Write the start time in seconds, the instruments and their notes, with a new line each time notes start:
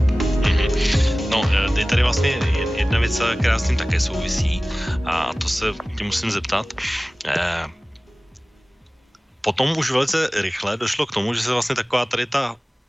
Already playing: ambient pad G#3 D#4 F5, analog synth pad G#3 F4 D#5, synth stab D#4 G4 G#4
0.09 finger snap
0.20 sub bass F1, synth arpeggio sound C4, synth stab D#4 G4 G#4, finger snap, open hi-hat
0.33 closed hi-hat
0.45 synth stab D#4 G4 G#4, kick, clap, closed hi-hat
0.58 sub bass F1, synth arpeggio sound C5
0.69 open hi-hat
0.82 closed hi-hat
0.94 sub bass A#1, synth stab C#4 G#4 C5, analog synth pad C#4 A#4, ambient pad C#4, synth arpeggio sound C#4, kick, closed hi-hat
1.16 ambient pad G#5, open hi-hat
1.32 synth arpeggio sound C#5, closed hi-hat
1.43 kick, clap, closed hi-hat
1.58 ambient pad A#4
1.68 sub bass G#1, synth arpeggio sound C#4, open hi-hat
1.81 closed hi-hat
1.92 kick, closed hi-hat
2.06 synth arpeggio sound C#5
2.17 sub bass F2, synth stab C#4 G#4 C5, finger snap, open hi-hat
2.30 closed hi-hat
2.41 synth arpeggio sound A#4, kick, clap, closed hi-hat
2.54 synth stab C#4 G#4 C5, synth arpeggio sound A#4, finger snap
2.66 open hi-hat
2.79 sub bass A#1, synth arpeggio sound G#5, closed hi-hat
2.90 sub bass D#1, analog synth pad F#3 D#4 C#5, ambient pad D#4, synth stab F4 F#4 C#5, kick
3.15 open hi-hat
3.40 kick
3.55 ambient pad C#5
3.64 sub bass C#2, open hi-hat
3.89 kick
4.13 sub bass D#1, synth stab F4 F#4 D#5, open hi-hat
4.38 synth stab F4 F#4 D#5, kick
4.51 sub bass D#1
4.63 open hi-hat
4.87 sub bass G#1, analog synth pad G#3 B3 F#4, synth stab B3 F#4 A#4, ambient pad B3, kick
5.12 open hi-hat
5.36 kick
5.59 sub bass F#1, ambient pad G#3, open hi-hat
5.86 kick
6.10 sub bass D#2, synth stab B3 F#4 A#4, open hi-hat
6.35 kick
6.48 synth stab B3 F#4 A#4
6.59 open hi-hat
6.73 sub bass G#1
6.84 sub bass F1, synth stab D#4 G4 G#4, ambient pad D#4, analog synth pad F4 D#5, kick
7.09 open hi-hat
7.33 kick
7.58 sub bass D#1, open hi-hat
7.73 ambient pad F5
7.82 kick
8.07 sub bass F1, synth stab D#4 G4 G#4, open hi-hat
8.31 synth stab D#4 G4 G#4, kick
8.45 sub bass F1
8.56 open hi-hat
8.80 sub bass A#1, synth stab C#4 G#4 C5, ambient pad C#4, analog synth pad C#4 A#4, kick
9.05 open hi-hat
9.30 kick
9.54 sub bass G#1, open hi-hat
9.79 kick
10.03 sub bass F1, synth stab C#4 G#4 C#5, open hi-hat
10.28 kick
10.53 sub bass D#2, open hi-hat